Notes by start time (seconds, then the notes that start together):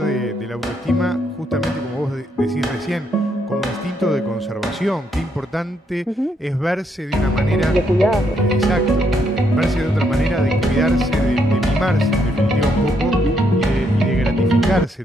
0.01 G#3 F#4 B4
0.63 cajon slap
0.88 G#2 B3 E4 C#5
1.51 G#2 B3 E4 C#5
1.63 cajon slap
2.38 G#2 B3 E4 G#4
2.63 cajon slap
3.13 G#3 E4 C#5
3.51 G#3 E4 C#5
3.63 cajon slap
4.01 G#3 E4 C#5
4.63 cajon slap
5.13 cajon bass, cajon slap
7.13 G#1 B2 G#3 D#4 F#4 B4, cajon bass, impact
7.26 cajon slap
7.38 G#2 C#4
7.51 G#3 F#4 C#5, muted clean electric guitar stroke, cajon slap
7.63 G#1, cajon bass, cajon slap
7.76 D#4, cajon slap
7.88 G#2, muted clean electric guitar stroke
8.01 G#3 D#4 F#4 B4, cajon slap
8.13 G#1 C#4, cajon bass
8.26 cajon slap
8.38 G#2 G#3 F#4 B4, muted clean electric guitar stroke
8.51 G#2 B3, cajon slap
8.63 F#1 G#3, cajon bass, cajon slap
8.76 G#3 F#4 B4, cajon slap
8.88 G#1 C#3 B3 E4 C#5, muted clean electric guitar stroke, cajon slap
9.01 B3, cajon slap
9.13 C#4, cajon bass
9.26 muted clean electric guitar stroke, cajon slap
9.38 G#2 B3, cajon slap
9.51 B3 E4 D#5, cajon slap
9.63 G#1 C#4, cajon bass, cajon slap
9.76 muted clean electric guitar stroke, cajon slap
9.88 G#2, cajon slap
10.01 B3 D#4 E4 C#5, cajon slap
10.13 G#1, cajon bass
10.26 C#4, cajon slap
10.38 G#2 B3 E4 C#5, muted clean electric guitar stroke, cajon slap
10.51 G#2 B3, cajon slap
10.63 E1 G#3, cajon bass, cajon slap
10.76 B3 E4 C#5, cajon slap
10.88 F#1, muted clean electric guitar stroke, cajon slap
11.01 B3, cajon slap
11.13 G#1 G#3 D#4 E4 C#5, cajon bass
11.27 cajon slap
11.38 G#2 C#4, cajon slap
11.51 G#3 E4 C#5, muted clean electric guitar stroke, cajon slap
11.63 G#1, cajon bass, cajon slap
11.76 D#4, cajon slap
11.88 G#2, muted clean electric guitar stroke, cajon slap
12.01 G#3 D#4 E4 C#5, cajon slap
12.13 G#1 C#4, cajon bass
12.27 cajon slap
12.38 G#2 G#3 E4 C#5, muted clean electric guitar stroke, cajon slap
12.51 G#2 B3, cajon slap
12.63 E1 G#3, cajon bass, cajon slap
12.76 G#3 E4 A#4, cajon slap
12.88 F#1, muted clean electric guitar stroke, cajon slap
13.01 B3, cajon slap
13.12 G#1 E3 F#3 A#3 E4 F#4 A#4, cajon slap
13.26 muted clean electric guitar stroke, cajon slap
13.38 G#2 A#3, cajon slap
13.51 F#3 E4 A#4, cajon slap
13.63 G#1 C#4, cajon slap
13.76 muted clean electric guitar stroke, cajon slap
13.88 G#2, cajon slap
14.01 F#3 D#4 E4 A#4, cajon slap
14.13 G#1, cajon slap
14.26 C#4, cajon slap
14.38 G#2 F#3 E4 A#4, muted clean electric guitar stroke, cajon slap
14.51 G#2 A#3, cajon slap
14.63 E1 G#3, cajon slap
14.76 F#3 E4 A#4, cajon slap